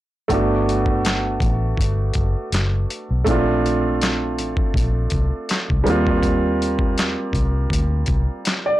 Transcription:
0.28 G1 A3 B3 D4, kick, closed hi-hat
0.34 F#4
0.69 closed hi-hat
0.86 kick
1.05 snare, clap, closed hi-hat
1.40 A1, kick, closed hi-hat
1.77 G1, kick, closed hi-hat
2.14 F#1, kick, closed hi-hat
2.52 F#1, snare, clap, closed hi-hat
2.90 closed hi-hat
3.11 B1
3.24 A#1 A3 C4 D4, kick, closed hi-hat
3.30 F4
3.66 closed hi-hat
4.02 snare, clap, closed hi-hat
4.39 A1, closed hi-hat
4.57 kick
4.74 A#1, kick, closed hi-hat
5.10 C2, kick, closed hi-hat
5.49 snare, clap, closed hi-hat
5.70 C2, kick
5.84 D#2 G3 A#3, closed hi-hat
5.88 C4 F4
6.07 kick
6.23 kick, closed hi-hat
6.62 closed hi-hat
6.79 kick
6.98 snare, clap, closed hi-hat
7.33 C2, kick, closed hi-hat
7.70 D2, kick, closed hi-hat
8.06 C2, kick, closed hi-hat
8.45 snare, clap, closed hi-hat
8.66 D5

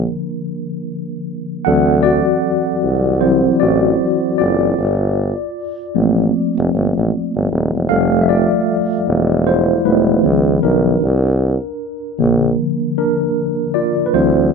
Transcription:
Already playing: D3 F3 A#3 D4 A#4
1.65 D2 E3 F#3 C4 A4 F#5
2.03 F#4 D5
2.84 C2
3.21 E3 F#3 C4 E4 C5
3.60 A1 F#4 D5
4.38 F#1 F4 D5
4.78 G1
5.95 A1 F3 A3 A#3 C4
6.58 F1
6.74 G1
6.97 A1
7.35 G1
7.52 D#1
7.74 E1
7.89 F1 F3 G3 A3 A4 F5
8.22 E5
8.29 F4 D5
9.08 E1
9.47 E4 C5
9.84 E1 E3 G3 A3 D#4 B4
10.23 C#2 D#3 F3 B3
10.63 B1 D4 A#4
11.03 C2
12.19 A#1 D3 F3 A#3
12.98 D4 A#4
13.74 F4 D5
14.06 B4
14.13 D2 E3 F#3 C4 E4 C5

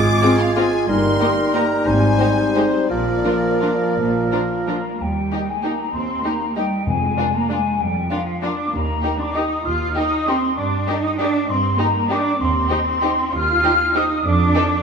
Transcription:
Already playing: G#1 G#2 G#3 F4 G#4 D6
0.22 C4 F4 G#4
0.40 F5
0.56 C4 F4 G#4 G#5
0.88 G1 G2 G3 A#3 D#4 A#4 C6
1.20 A#3 D#4 G4 A#4
1.54 A#3 D#4 G4 A#4 A#5
1.86 G#1 G#2 G3 C4 C5 G#5
2.20 G#3 D#4 G4 C5
2.55 G3 G#3 C4 D#4 G4 C5
2.90 A#1 A#2 F3 A#3 F4 A#4 D5
3.25 F3 D4 F4 A#4
3.62 F3 D4 F4 A#4
3.97 A#1 A#2
4.32 F3 D4 F4 A#4
4.67 F3 A#3 D4 F4 A#4 A#5
5.01 D#2 G3 G5
5.32 D#4 G4 A#4
5.48 G#3 G#5
5.64 A#3 D#4 G4 A#4 A#5
5.94 D#2 C4 C6
6.24 A#3 D#4 G4 A#4 A#5
6.57 G3 D#4 G4 A#4 G5
6.87 F2 G#3 G#5
7.17 D4 F4 A#4
7.34 A#3 A#5
7.49 G#3 D4 F4 A#4 G#5
7.80 F2 G3 G5
8.11 F3 D4 F4 A#4 F5
8.43 D4 F4 A#4 D6
8.73 D#2 A#3 A#5
9.03 D#4 G4 A#4
9.20 D4 D6
9.35 D#4 G4 A#4 D#6
9.65 D#2 F4 F6
9.96 D#4 G4 A#4 D#6
10.27 C4 D#4 G4 A#4 C6
10.57 G2 D4 D6
10.88 D#4 G4 A#4
11.03 D#4 D#6
11.18 D4 D#4 G4 A#4 D6
11.49 G2 C4 C6
11.78 A#3 D#4 G4 A#4 A#5
12.10 D4 D#4 G4 A#4 D6
12.40 D#2 C4 C6
12.70 D#4 G4 C5
13.02 D#4 G4 C5
13.34 D#2 F4 F6
13.64 D#4 G4 C5
13.94 D#4 G4 C5 D#6
14.25 F2 D4 D6
14.55 D#4 A4 C5

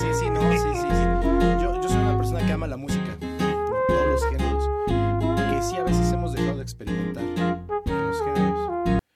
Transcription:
Already playing: A#1 F3 G#3 C#4 F4 A#4
0.25 G#4
0.40 F3 G#3 C#4 F4 A#4
0.74 F4
0.89 F1 F3 G#3 C#4 F4 A#4
1.22 C#4 F4 A#4
1.40 F3 G#3 C#4 F4 A#4
1.74 F#4
1.89 G#1 D#3 F#3 C4 D#4 G#4
2.39 D#3 F#3 C4 D#4 G#4
2.88 D#2 D#3 F#3 C4 D#4 G#4
3.21 C4 D#4 G#4
3.39 D#3 F#3 C4 D#4 G#4
3.72 C5
3.89 C#2 C#3 G#3 C4 F4 G#4
4.21 A#4
4.38 C#3 G#3 C4 F4 G#4
4.87 G#1 C#3 G#3 C4 F4 G#4
5.20 C4 F4 G#4
5.37 C#3 G#3 C4 F4 G#4
5.71 F#4
5.87 A#1 F3 G#3 D4 F4 A#4
6.36 F3 G#3 D4 F4 A#4
6.87 F1 F3 G#3 D4 F4 A#4
7.18 D4 F4 A#4
7.36 F3 G#3 D4 F4 A#4
7.70 G#4
7.86 D#2 D#3 F#3 C#4 D#4 A#4
8.21 G#4
8.35 D#3 F#3 C#4 D#4 A#4
8.69 F4
8.85 A#1 D#3 F#3 C#4 D#4 A#4

